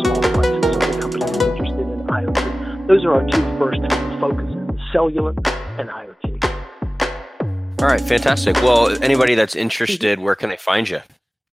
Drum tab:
HH |x--x--x--x--x-----x--x--x--x--x--x--x-x-x-x-----|------------------------------------------------|------------------------------------------------|------------------------------------------------|
CP |------x-----------------x-----------------------|------------------------x-----------------------|------x-----------------x-----------------------|------------------------x-----------------------|
SD |------o-----------------o-----------------------|------------------------o-----------------------|------o-----------------o-----------------------|------------------------o-----------------------|
BD |---------o--------------------------------------|------------------------------------------------|------------------------------------------------|------------------------------------------------|

HH |------------------------------------------------|x--x--x--x--x--x--x-----x--x--x--x--x--x--x-x---|
CP |------x-----------------x-----------------------|------------------------x-----------------------|
SD |------o-----------------o-----------------------|------------------------o-----------------------|
BD |------------------------------------------------|------------------------------------------------|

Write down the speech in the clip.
small devices. So any company that's interested in IoT, those are our two first focuses: the cellular and IoT. All right, fantastic. Well, anybody that's interested, where can they find you?